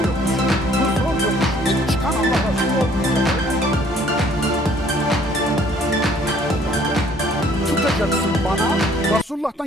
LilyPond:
<<
  \new Staff \with { instrumentName = "Synth pluck" } { \time 4/4 \key c \major \tempo 4 = 130 e'''8 r16 e'''8. e'''16 r16 g'''8 g'''4 a'''16 r16 | e'''8. a'''8. g'''8 d'''8 a'''16 g'''8 g'''8 d'''16 | f'''8 r16 f'''8. f'''16 r16 g'''8 g'''4 a'''16 r16 | f'''8. a'''8. g'''8 e'''8 g'''16 g'''16 r8 g'''8 |
e'''8 r16 e'''8. e'''16 r16 g'''8 g'''4 a'''16 r16 | }
  \new Staff \with { instrumentName = "String section" } { \time 4/4 \key c \major << { g''1 | a''1~ | a''1~ | a''1 |
b''1 | } \\ { <e' g' c''>1~ | <e' g' c''>1 | <f' a' d''>1~ | <f' a' d''>1 |
<g' b' e''>1 | } >> }
  \new Staff \with { instrumentName = "Supersaw synth" } { \time 4/4 \key c \major <g c' e' c'' e''>8 r16 <g c' e' c'' e''>8. <g c' e' c'' e''>16 r16 <g c' e' c'' g''>8 <g c' e' c'' g''>4 <g c' e' c'' a''>16 r16 | <g c' e' c'' e''>8. <g c' e' c'' a''>8. <g c' e' c'' g''>8 <g c' e' c'' d''>8 <g c' e' c'' a''>16 <g c' e' c'' g''>8 <g c' e' c'' g''>8 <g c' e' c'' d''>16 | <a d' f' d'' f''>8 r16 <a d' f' d'' f''>8. <a d' f' d'' f''>16 r16 <a d' f' d'' g''>8 <a d' f' d'' g''>4 <a d' f' d'' a''>16 r16 | <a d' f' d'' f''>8. <a d' f' d'' a''>8. <a d' f' d'' g''>8 <a d' f' d'' e''>8 <a d' f' d'' g''>16 <a d' f' d'' g''>16 r8 <a d' f' d'' g''>8 |
<g b e' b' e''>8 r16 <g b e' b' e''>8. <g b e' b' e''>16 r16 <g b e' b' g''>8 <g b e' b' g''>4 <g b e' b' a''>16 r16 | }
  \new Staff \with { instrumentName = "Detuned saw bass" } { \clef bass \time 4/4 \key c \major c,8. c,8. c,8 c,8 c,4 c,8 | c,8. c,8. c,8 c,8 c,16 c,8 c,8 c,16 | d,8. d,8. d,8 d,8 d,4 d,8 | r8. d,8. d,8 d,8 d,16 d,8. d,8 |
e,8. e,8. e,8 e,8 e,4 e,8 | }
  \new DrumStaff \with { instrumentName = "Drums" } \drummode { \time 4/4 <hh bd>16 hh16 hho16 hh16 <hc hh bd>16 hh16 hho16 hh16 <hh bd>16 hh16 hho16 hh16 <hc hh bd>16 hh16 hho16 hh16 | <hh bd>16 hh16 hho16 hh16 <hc hh bd>16 hh16 <hc hho>16 hh16 <hh bd>16 hh16 hho16 hh16 <hc hh bd>16 hh16 hho16 hh16 | <hh bd cymr>16 hh16 hho16 hh16 <hc hh bd cymr>16 hh16 hho16 hh16 <hh bd cymr>16 hh16 hho16 hh16 <hc hh bd cymr>16 hh16 hho16 hh16 | <hh bd cymr>16 hh16 hho16 hh16 <hc hh bd cymr>16 hh16 <hc hho>16 hh16 <hh bd cymr>16 hh16 hho16 hh16 <hc hh bd cymr>16 hh16 hho16 hh16 |
<hh bd cymr>16 hh16 hho16 hh16 <hc hh bd cymr>16 hh16 hho16 hh16 <hh bd cymr>16 hh16 hho16 hh16 <hc hh bd cymr>16 hh16 hho16 hh16 | }
>>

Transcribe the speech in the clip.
yokuşu. Bu zor yokuşu ilk çıkan Allah Resulü olmayacak öyle mi? Allah'tan korkun. Tutacaksın bana Resulullah'tan